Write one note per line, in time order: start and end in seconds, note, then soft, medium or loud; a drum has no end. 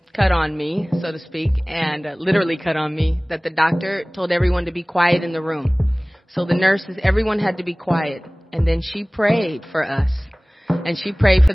0.20 kick medium
0.20 closed hi-hat medium
0.55 closed hi-hat medium
0.77 snare soft
0.91 snare medium
0.91 closed hi-hat medium
1.25 closed hi-hat medium
1.45 kick medium
1.60 closed hi-hat medium
1.82 snare soft
1.96 closed hi-hat medium
2.30 snare loud
2.30 closed hi-hat medium
2.50 closed hi-hat soft
2.65 closed hi-hat medium
3.00 kick medium
3.00 closed hi-hat medium
3.35 closed hi-hat medium
3.70 snare medium
3.70 closed hi-hat medium
4.05 closed hi-hat medium
4.26 closed hi-hat soft
4.40 kick loud
4.40 closed hi-hat medium
4.61 closed hi-hat soft
4.75 closed hi-hat medium
5.11 snare loud
5.11 closed hi-hat medium
5.46 open hi-hat medium
5.65 kick medium
5.80 kick medium
5.80 closed hi-hat medium
6.14 closed hi-hat medium
6.37 snare soft
6.49 snare loud
6.49 closed hi-hat medium
6.85 closed hi-hat medium
7.04 kick medium
7.19 closed hi-hat medium
7.41 snare soft
7.54 closed hi-hat medium
7.89 snare loud
7.89 closed hi-hat medium
8.09 closed hi-hat soft
8.24 closed hi-hat medium
8.59 kick loud
8.59 closed hi-hat medium
8.94 closed hi-hat medium
9.28 snare medium
9.28 closed hi-hat medium
9.64 closed hi-hat medium
9.83 closed hi-hat soft
9.98 kick medium
9.98 closed hi-hat medium
10.18 closed hi-hat soft
10.33 closed hi-hat medium
10.68 snare loud
10.68 closed hi-hat medium
11.03 open hi-hat medium
11.23 kick medium
11.38 11.48 C2 medium
11.38 kick medium
11.38 closed hi-hat medium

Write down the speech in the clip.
cut on me, so to speak, and uh, literally cut on me, that the doctor told everyone to be quiet in the room. So the nurses, everyone had to be quiet. And then she prayed for us. And she prayed for